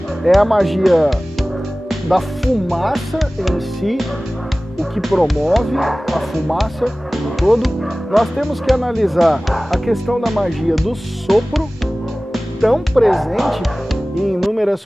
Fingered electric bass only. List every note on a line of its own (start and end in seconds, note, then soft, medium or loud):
0.08 0.27 E2 loud
0.34 0.53 E2 loud
0.60 0.79 E2 loud
0.86 1.05 E2 loud
1.13 1.31 E2 loud
1.38 1.76 G1 loud
1.91 2.09 G1 loud
2.17 2.36 G1 loud
2.43 2.62 G1 loud
2.69 2.88 G1 loud
2.95 3.14 G1 loud
3.21 3.40 G1 loud
3.47 3.85 A1 loud
4.00 4.18 A1 loud
4.26 4.44 A1 loud
4.52 4.71 A1 loud
4.78 4.97 A1 loud
5.04 5.23 A1 loud
5.30 5.49 A1 loud
5.56 5.94 D2 loud
6.08 6.27 D2 loud
6.34 6.53 D2 loud
6.60 6.79 D2 loud
6.86 7.05 D2 loud
7.12 7.31 D2 loud
7.39 7.57 D2 loud
7.65 8.02 E2 loud
8.17 8.35 E2 loud
8.43 8.62 E2 loud
8.69 8.88 E2 loud
8.95 9.14 E2 loud
9.21 9.40 E2 loud
9.47 9.66 E2 loud
9.73 10.11 G1 loud
10.25 10.44 G1 loud
10.51 10.70 G1 loud
10.78 10.97 G1 loud
11.04 11.23 G1 loud
11.30 11.48 G1 loud
11.56 11.75 G1 loud
11.82 12.20 A1 loud
12.34 12.53 A1 loud
12.60 12.79 A1 loud
12.87 13.05 A1 loud
13.12 13.31 A1 loud
13.38 13.57 A1 loud
13.65 13.84 A1 loud
13.91 14.28 D2 loud
14.42 14.46 D2 loud